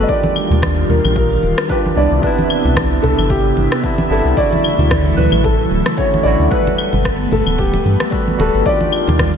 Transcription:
Already playing: G3 F#4 A4 B4
0.03 D#3 D#5
0.08 D#3 G3 D4 F4 D5, kick, cabasa
0.12 G4
0.23 high conga, cabasa
0.36 claves
0.50 D#2, low conga, cabasa
0.62 kick, cross-stick, high conga, cabasa
0.78 cabasa
0.89 D#2 A#4, low conga
1.04 A#1, high conga, cabasa, claves
1.16 A#4, kick, cabasa
1.32 cabasa
1.43 D#1, high conga
1.58 cross-stick, cabasa
1.68 D#3 D4 F4 G4 B4, kick, cabasa
1.85 high conga, cabasa
1.94 C2 C3 B3 D4 E4 D5
2.11 C2, cabasa
2.20 C3 B3, kick, cabasa
2.24 D4 E4 B4
2.38 high conga, cabasa
2.50 claves
2.64 C2, low conga, cabasa
2.77 kick, cross-stick, high conga, cabasa
2.92 cabasa
3.02 C2 A4, low conga
3.18 G1, high conga, cabasa, claves
3.30 G4, kick, cabasa
3.45 cabasa
3.57 G1, high conga
3.72 cross-stick, cabasa
3.82 C3 B3 D4 E4, kick, cabasa
3.98 high conga, cabasa
4.08 G1 C3 B3 D4 E4 A4
4.24 C2, cabasa
4.34 C#3 D3 E3 F#3 A3 D5, kick
4.38 E4 F#4, cabasa
4.52 high conga, cabasa
4.64 claves
4.78 D2, low conga, cabasa
4.91 kick, cross-stick, high conga, cabasa
5.06 cabasa
5.17 D2 B4, low conga
5.32 A1, high conga, cabasa, claves
5.44 A4, kick, cabasa
5.60 cabasa
5.70 D1, high conga
5.86 cross-stick, cabasa
5.96 D3 C#4 E4 F#4 C#5, kick, cabasa
6.13 high conga, cabasa
6.23 A1 D3 C#4 E4 D5
6.27 F#4
6.39 D2, cabasa
6.48 G3 A3 B3 B4 F#5, kick, cabasa
6.53 A4 B4
6.67 muted conga, high conga, cabasa
6.78 claves
6.93 G1, low conga, cabasa
7.04 kick, cross-stick, muted conga, high conga, cabasa
7.20 cabasa
7.31 G1 A4, muted conga, low conga
7.46 D1, high conga, cabasa, claves
7.59 G4, kick, cabasa
7.74 muted conga, cabasa
7.85 G2, high conga
8.00 cross-stick, muted conga, cabasa
8.11 G3 F#4 A4 B4, kick, cabasa
8.27 high conga, cabasa
8.37 D1 G3 F#4 A4 B4, muted conga
8.54 G1, cabasa
8.62 D#3 D4 F4, kick
8.66 G3 D4 F4 G4 D5, muted conga, cabasa
8.81 high conga, cabasa
8.92 claves
9.08 D#2, muted conga, low conga, cabasa
9.19 kick, cross-stick, high conga, cabasa
9.34 muted conga

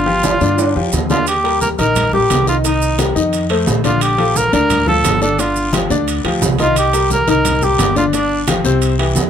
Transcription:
Already playing: G1 F4
0.06 F3 F4 G4, high conga
0.24 high conga, high timbale, short guiro, maracas
0.41 G2 D3 D4 D5, high conga, short guiro, maracas
0.58 D3 D4 D5, high conga, high timbale, long guiro, maracas
0.76 F2 F3 F4 G4, high conga
0.92 D#2, high conga, low timbale, short guiro, maracas
1.10 D3 D4 F4 D5, high conga, low timbale, short guiro, maracas
1.27 G4, high conga, high timbale, long guiro, maracas
1.44 G3 G4 A#4, high conga, high timbale
1.61 A#4, high conga, low timbale, short guiro, maracas
1.78 A#1 D#3 D#4 A#4 D#5, high timbale, short guiro, maracas
1.96 high conga, low conga, high timbale, long guiro, maracas
2.13 G3 G4 A#4, high conga, low conga
2.30 C2, high conga, high timbale, low timbale, short guiro, maracas
2.47 D#3 D#4 F4 D#5, short guiro, maracas
2.64 D#3 D#4 D#5, high conga, high timbale, long guiro, maracas
2.82 high conga, maracas
2.98 G3 G4 A#4, high conga, high timbale, low timbale, short guiro, maracas
3.15 F2 D#3 D#4 D#5, high conga, short guiro, maracas
3.33 high conga, high timbale, long guiro, maracas
3.50 A3 A4 C5, high conga, high timbale
3.67 A#1, high conga, low timbale, short guiro, maracas
3.84 D3 D4 F4 D5, high conga, high timbale, short guiro, maracas
4.01 G4, high conga, high timbale, long guiro, maracas
4.18 F3 F4 A4, high conga, high timbale
4.36 A#4, high conga, low timbale, short guiro, maracas
4.53 D2 D3 D4 A#4 D5, high timbale, short guiro, maracas
4.70 high conga, low conga, high timbale, long guiro, maracas
4.87 F3 F4 A4, high conga, low conga
5.04 G1, high conga, high timbale, low timbale, short guiro, maracas
5.21 D3 D4 A4 D5, short guiro, maracas
5.39 D3 D4 F4 D5, high timbale, long guiro, maracas
5.56 high conga, maracas
5.73 F3 F4 G4, high conga, high timbale, low timbale, short guiro, maracas
5.90 D2 D3 D4 D5, high conga, short guiro, maracas
6.07 high conga, high timbale, long guiro, maracas
6.24 D2 F3 F4 G4, high conga, high timbale
6.42 C2, high conga, low timbale, short guiro, maracas
6.59 D#3 D#4 F4 D#5, high conga, high timbale, short guiro, maracas
6.76 G4, high conga, high timbale, long guiro, maracas
6.93 G3 G4 A#4, high conga, high timbale, maracas
7.10 A#4, high conga, low timbale, short guiro, maracas
7.27 C2 D#3 D#4 A#4 D#5, high timbale, short guiro, maracas
7.45 high conga, low conga, high timbale, long guiro, maracas
7.62 G3 G4 A#4, high conga, low conga, maracas
7.79 G1, high conga, high timbale, low timbale, short guiro, maracas
7.96 D3 D4 F4 D5, high conga, short guiro, maracas
8.13 D3 D4 D5, high conga, high timbale, long guiro, maracas
8.31 high conga
8.47 F3 F4 G4, high conga, high timbale, low timbale, short guiro, maracas
8.64 C2 C3 C4 C5, high conga, short guiro, maracas
8.82 high conga, high timbale, long guiro, maracas
8.99 E3 E4 G4, high conga, high timbale
9.15 F2, high conga, low timbale, short guiro, maracas

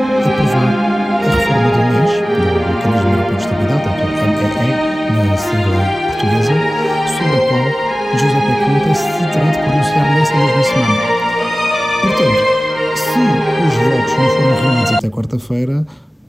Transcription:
Already playing: F1 G#3 C4 C5 G#5
0.17 G1 G4 G5
0.51 F4 F5
1.19 G#1 F3 A#4 F5 A#5
1.52 G#4 G#5
1.72 D#5
2.23 A#1 A#3 G4 D5 G5
2.60 F4 F5
3.38 D#2 G3 D#4 D#5 G5
5.39 F4 F5
5.78 D#2 G4 G5
6.15 G#4 G#5
6.50 A#4 A#5
6.84 G4 G5
7.20 C5 C6
7.55 A#4 A#5
7.90 G#1 G#2 G#4 G#5
8.59 G4 G5
8.94 F4 F5
9.29 D#4 D#5
9.64 G#4 G#5
9.98 A#1 A#2 A#4 A#5
10.34 C5 C6
10.68 D5 D6
11.02 A#4 A#5
11.38 D#5 D#6
11.72 D5 D6
12.06 D#2 D#3 C5 C6
12.74 A#4 A#5
13.08 G#4 G#5
13.41 G4 G5
13.77 A#4 A#5
14.15 C5 C6
14.51 F5 F6

